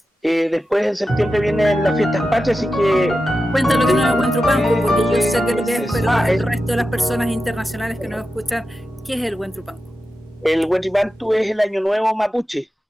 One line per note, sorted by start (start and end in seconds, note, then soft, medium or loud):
1.07 1.46 D#2 soft
1.07 1.62 F#5 medium
1.07 1.65 F#6 medium
1.47 1.82 D#3 soft
1.47 1.82 A#3 soft
1.47 1.82 D#4 soft
1.65 1.84 G#5 medium
1.65 1.85 G#6 medium
1.85 2.19 D#3 soft
1.85 2.19 A#3 soft
1.85 2.19 D#4 soft
1.85 2.03 F#5 medium
1.85 2.04 F#6 medium
2.03 2.20 F5 soft
2.03 2.21 F6 medium
2.20 2.56 G#1 soft
2.20 2.71 D#5 medium
2.20 2.74 D#6 medium
2.57 2.90 D#3 soft
2.57 2.90 B3 soft
2.57 2.90 D#4 soft
2.73 2.91 C#5 medium
2.73 2.92 C#6 medium
2.92 3.26 D#3 soft
2.92 3.26 B3 soft
2.92 3.27 D#4 soft
2.92 3.10 D#5 medium
2.92 3.11 D#6 medium
3.10 3.28 F5 medium
3.10 3.28 F6 medium
3.26 3.65 A#1 medium
3.26 3.63 F#5 medium
3.26 3.65 F#6 medium
3.64 4.02 D#3 soft
3.64 4.03 A#3 medium
3.64 4.03 D#4 medium
3.64 3.84 C#5 medium
3.64 3.85 C#6 loud
3.84 4.04 D#5 medium
3.84 4.05 D#6 medium
4.03 4.42 D#3 soft
4.03 4.43 A#3 soft
4.03 4.43 D#4 medium
4.03 4.24 F5 medium
4.03 4.25 F6 loud
4.24 4.44 D#5 medium
4.24 4.45 D#6 medium
4.43 4.87 A#1 medium
4.43 4.65 D5 medium
4.43 4.66 D6 loud
4.64 4.87 A#4 medium
4.64 4.88 A#5 medium
4.88 5.33 G#3 soft
4.88 5.34 A#3 medium
4.88 5.34 F4 medium
4.88 5.34 D5 medium
4.88 5.36 D6 loud
5.35 5.88 G#3 soft
5.35 5.88 A#3 soft
5.35 5.88 F4 medium
5.35 5.87 F5 medium
5.35 5.91 F6 medium
5.89 10.48 D#1 medium
5.89 10.48 A#1 soft
5.89 10.47 D#6 medium
6.96 10.49 F#4 soft
6.96 10.50 A#4 soft
6.96 10.51 D#5 soft